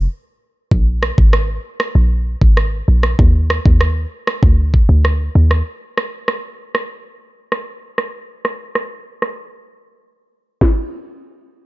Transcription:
0.71 A#1, kick
1.03 cross-stick
1.18 G#1, kick
1.33 cross-stick
1.80 cross-stick
1.95 A#1
2.41 G#1, kick
2.57 cross-stick
2.88 A#1
3.03 cross-stick
3.19 D#2, kick
3.50 cross-stick
3.66 D#2, kick
3.81 cross-stick
4.27 cross-stick
4.43 D2, kick
4.74 kick
4.89 D2
5.05 cross-stick
5.35 D#2
5.51 cross-stick
5.97 cross-stick
6.28 cross-stick
6.75 cross-stick
7.52 cross-stick
7.98 cross-stick
8.45 cross-stick
8.75 cross-stick
9.22 cross-stick
10.61 kick, snare, crash

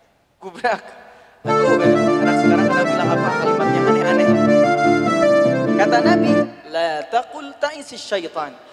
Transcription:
1.45 D3 A3 D4 F4 A4
1.63 C5
1.67 D3 A3 D4 F4
1.78 D5
1.83 D2 A2 D3 A3 D4 F4
1.94 E5
2.05 D3 A3 D4 F4 D5
2.20 D3 A3 D4 F4
2.24 F5
2.37 F5
2.43 D2 A2 D3 A3 D4 F4
2.54 D5
2.65 E3 G3 C4 G4
2.69 C5
2.85 G4 E5
2.89 G3 C4
2.99 E5
3.03 C3 E3 G3 C4 G4
3.14 C5
3.25 E3 G3 C4 G4 A#4
3.42 E3 G3 C4 G4 A4
3.59 G4
3.64 C3 E3 G3 C4 G4
3.86 D3 A3 D4 F4 A4
4.03 C5
4.09 D3 A3 D4 F4
4.17 D5
4.25 D2 A2 D3 A3 D4 F4
4.33 E5
4.46 D3 A3 D4 F4 D5
4.63 D3 A3 D4 F4 F5
4.76 F5
4.84 D2 A2 D3 A3 D4 F4
5.06 E3 G3 C4 E4 E5
5.22 D5
5.28 G3 C4 E4
5.44 C3 E3 G3 C4 E4
5.53 C5
5.66 F3 A3 D4 E4 D5
5.82 F3 A3 D4 E4
6.04 D2 A2 F3 A3 D4 E4
6.26 D2 A2 F3 A3 D4 E4 D5

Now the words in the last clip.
gubrak. Aduh kadang, anak sekarang kadang bilang apa kalimat yang aneh-aneh lah. Ya. Kata Nabi, la taqul ta'isi syaitan.